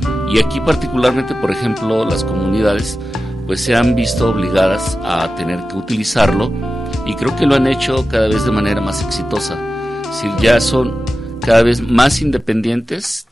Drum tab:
HH |x-xx-x|x-xx-x|x-xx-x|x-xx-x|
SD |---r--|---r--|---r--|---r--|
BD |o-o---|o-o--o|o-o---|o-o--o|

HH |x-xx-x|x-xx-x|
SD |---r--|---r--|
BD |o-o---|o-o--o|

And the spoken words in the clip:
y aquí particularmente, por ejemplo, las comunidades pues se han visto obligadas a tener que utilizarlo y creo que lo han hecho cada vez de manera más exitosa. Es decir, ya son cada vez más independientes